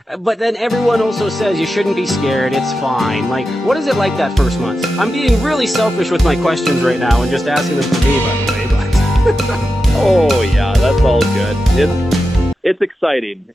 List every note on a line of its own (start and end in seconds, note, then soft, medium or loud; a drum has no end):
0.70 0.93 G2 medium
0.70 0.93 D3 medium
0.70 0.94 G3 medium
0.70 0.94 A#3 medium
0.70 0.93 D4 medium
0.70 0.92 G4 medium
0.94 1.16 G3 soft
0.94 1.16 A#3 soft
0.94 1.17 D4 soft
0.94 1.16 G4 soft
1.16 1.39 G2 medium
1.16 1.39 D3 medium
1.16 1.40 G3 medium
1.16 1.40 A#3 medium
1.16 1.39 D4 medium
1.16 1.38 G4 medium
1.39 1.61 G3 soft
1.39 1.62 A#3 soft
1.39 1.63 D4 soft
1.39 1.62 G4 soft
1.62 1.85 G3 soft
1.62 1.86 A#3 soft
1.62 1.85 D4 soft
1.62 1.85 G4 medium
1.86 2.07 G3 soft
1.86 2.08 A#3 soft
1.86 2.09 D4 soft
1.86 2.09 G4 soft
2.08 2.31 G2 medium
2.08 2.32 D3 medium
2.08 2.31 G3 medium
2.08 2.31 A#3 medium
2.08 2.30 D4 medium
2.08 2.29 G4 medium
2.30 2.53 G3 soft
2.30 2.53 A#3 soft
2.30 2.53 D4 soft
2.30 2.53 G4 soft
2.53 2.76 G2 medium
2.53 2.77 D3 medium
2.53 2.77 G3 medium
2.53 2.77 A#3 medium
2.53 2.76 D4 medium
2.53 2.75 G4 medium
2.76 2.98 G3 soft
2.76 2.99 A#3 soft
2.76 2.99 D4 soft
2.76 2.99 G4 soft
2.99 3.22 G2 medium
2.99 3.22 D3 medium
2.99 3.22 G3 medium
2.99 3.23 A#3 medium
2.99 3.22 D4 medium
2.99 3.21 G4 medium
3.22 3.44 G3 soft
3.22 3.45 A#3 soft
3.22 3.46 D4 soft
3.22 3.45 G4 soft
3.46 3.68 G3 medium
3.46 3.69 A#3 medium
3.46 3.68 D4 medium
3.46 3.67 G4 medium
3.68 3.90 G3 soft
3.68 3.90 A#3 soft
3.68 3.92 D4 soft
3.68 3.91 G4 soft
3.91 4.14 G2 medium
3.91 4.14 D3 medium
3.91 4.14 G3 medium
3.91 4.14 A#3 medium
3.91 4.14 D4 medium
3.91 4.14 G4 medium
4.15 4.36 G3 soft
4.15 4.37 A#3 soft
4.15 4.38 D4 soft
4.15 4.38 G4 soft
4.37 4.60 F3 medium
4.37 4.60 C4 medium
4.37 4.60 F4 medium
4.37 4.58 A4 medium
4.37 kick medium
4.37 open hi-hat soft
4.59 4.81 C4 soft
4.59 4.82 F4 soft
4.59 4.82 A4 medium
4.82 5.05 F3 medium
4.82 5.05 C4 medium
4.82 5.05 F4 medium
4.82 5.04 A4 medium
4.82 cross-stick medium
4.82 open hi-hat soft
5.05 5.27 C4 soft
5.05 5.28 F4 soft
5.05 5.28 A4 soft
5.27 5.50 F3 soft
5.27 5.51 C4 medium
5.27 5.50 F4 medium
5.27 5.49 A4 medium
5.27 kick medium
5.27 open hi-hat soft
5.50 5.73 C4 soft
5.50 5.73 F4 soft
5.50 5.74 A4 soft
5.74 5.97 F3 medium
5.74 5.97 C4 medium
5.74 5.97 F4 medium
5.74 5.95 A4 medium
5.74 cross-stick medium
5.74 open hi-hat soft
5.96 6.19 C4 soft
5.96 6.20 F4 soft
5.96 6.19 A4 soft
6.19 6.43 F3 medium
6.19 6.43 C4 medium
6.19 6.43 F4 medium
6.19 6.41 A4 medium
6.19 kick medium
6.19 open hi-hat soft
6.43 6.66 C4 soft
6.43 6.66 F4 soft
6.43 6.65 A4 soft
6.66 6.89 F3 medium
6.66 6.89 C4 medium
6.66 6.89 F4 medium
6.66 6.88 A4 medium
6.66 cross-stick medium
6.66 open hi-hat soft
6.89 7.12 C4 soft
6.89 7.12 F4 soft
6.89 7.12 A4 soft
7.11 7.34 F3 medium
7.11 7.35 C4 medium
7.11 7.34 F4 medium
7.11 7.32 A4 medium
7.11 kick medium
7.11 open hi-hat soft
7.34 7.55 C4 soft
7.34 7.56 F4 soft
7.34 7.56 A4 soft
7.56 7.79 F3 medium
7.56 7.79 C4 medium
7.56 7.80 F4 medium
7.56 7.78 A4 medium
7.56 cross-stick medium
7.56 open hi-hat soft
7.79 8.03 C4 soft
7.79 8.03 F4 soft
7.79 8.02 A4 soft
7.79 snare soft
7.92 snare medium
8.02 8.24 G1 medium
8.02 8.25 G2 medium
8.02 8.25 D3 medium
8.02 8.25 G3 medium
8.02 8.25 A#3 medium
8.02 8.25 D4 medium
8.02 8.24 A#4 medium
8.02 kick loud
8.02 crash medium
8.25 8.47 G1 medium
8.25 8.46 G3 soft
8.25 8.47 A#3 soft
8.25 8.48 D4 medium
8.25 8.48 A#4 soft
8.47 8.69 G1 medium
8.47 8.70 G3 soft
8.47 8.71 A#3 medium
8.47 8.70 D4 medium
8.47 8.69 A#4 medium
8.47 cross-stick loud
8.47 open hi-hat soft
8.70 8.92 G1 medium
8.70 8.93 G3 soft
8.70 8.93 A#3 soft
8.70 8.94 D4 soft
8.70 8.93 A#4 soft
8.70 kick medium
8.93 9.14 G1 medium
8.93 9.16 G2 medium
8.93 9.16 D3 medium
8.93 9.17 G3 medium
8.93 9.17 A#3 medium
8.93 9.17 D4 medium
8.93 9.16 A#4 medium
8.93 kick medium
8.93 open hi-hat soft
9.16 9.37 G1 medium
9.16 9.39 G3 soft
9.16 9.40 A#3 soft
9.16 9.40 D4 soft
9.16 9.39 A#4 soft
9.16 kick medium
9.39 9.60 G1 medium
9.39 9.63 G3 medium
9.39 9.62 A#3 medium
9.39 9.62 D4 medium
9.39 cross-stick medium
9.39 open hi-hat soft
9.43 9.60 A#4 medium
9.61 9.83 G1 medium
9.61 9.85 G3 soft
9.61 9.85 A#3 soft
9.61 9.85 D4 soft
9.61 9.84 A#4 soft
9.84 10.06 G1 medium
9.84 10.08 G2 medium
9.84 10.08 D3 medium
9.84 10.08 G3 medium
9.84 10.08 A#3 medium
9.84 10.08 D4 medium
9.84 10.06 A#4 medium
9.84 kick loud
9.84 open hi-hat soft
10.07 10.29 G1 medium
10.07 10.29 G3 soft
10.07 10.30 A#3 soft
10.07 10.31 D4 soft
10.07 10.30 A#4 medium
10.30 10.51 F1 medium
10.30 10.53 G3 medium
10.30 10.53 A#3 medium
10.30 10.53 D4 medium
10.30 10.52 A#4 medium
10.30 cross-stick medium
10.30 open hi-hat soft
10.53 10.74 G1 medium
10.53 10.76 G3 soft
10.53 10.76 A#3 soft
10.53 10.76 D4 soft
10.53 10.76 A#4 soft
10.53 kick medium
10.75 10.97 G1 medium
10.75 10.99 G2 medium
10.75 10.99 D3 medium
10.75 10.99 G3 medium
10.75 10.99 A#3 medium
10.75 10.98 D4 medium
10.75 10.97 A#4 medium
10.75 kick medium
10.75 open hi-hat soft
10.98 11.20 D2 medium
10.98 11.20 G3 soft
10.98 11.21 A#3 soft
10.98 11.22 D4 soft
10.98 11.21 A#4 soft
10.98 kick medium
11.21 11.42 G2 medium
11.21 11.44 G3 medium
11.21 11.44 A#3 medium
11.21 11.45 D4 medium
11.21 11.44 A#4 medium
11.21 cross-stick medium
11.21 open hi-hat soft
11.44 11.65 G1 medium
11.44 11.68 A#3 soft
11.44 11.68 D4 soft
11.44 11.67 A#4 soft
11.48 11.67 G3 soft
11.66 11.88 F1 medium
11.66 11.90 F3 medium
11.66 11.90 C4 medium
11.66 11.90 F4 medium
11.66 11.89 A4 medium
11.66 kick loud
11.66 open hi-hat soft
11.89 12.11 F1 medium
11.89 12.12 C4 soft
11.89 12.12 F4 soft
11.89 12.12 A4 soft
12.11 12.33 F1 medium
12.11 12.35 F3 soft
12.11 12.35 C4 medium
12.11 12.36 F4 medium
12.11 12.34 A4 medium
12.11 snare medium
12.11 open hi-hat soft
12.35 12.53 F1 medium
12.35 12.53 C4 soft
12.35 12.53 F4 soft
12.35 12.53 A4 medium
12.35 kick medium